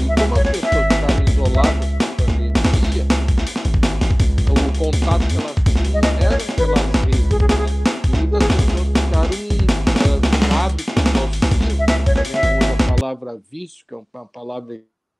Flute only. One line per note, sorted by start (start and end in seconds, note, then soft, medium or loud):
0.08 0.14 E5 medium
0.18 0.23 E5 medium
0.36 0.42 C#5 medium
0.45 0.51 C#5 medium
0.63 1.00 E5 medium
1.55 1.60 E5 medium
1.64 1.70 E5 medium
5.94 6.00 D#5 medium
6.03 6.09 D#5 medium
6.21 6.27 C#5 medium
6.30 6.36 C#5 medium
6.58 6.64 B4 medium
6.67 6.73 B4 medium
7.31 7.37 G#4 medium
7.40 7.46 G#4 medium
7.49 7.55 G#4 medium
7.58 7.64 G#4 medium
8.31 8.37 G#4 medium
8.41 8.46 G#4 medium
11.79 11.85 E5 medium
11.88 11.94 E5 medium
12.06 12.12 C#5 medium
12.16 12.22 C#5 medium
12.34 12.70 E5 medium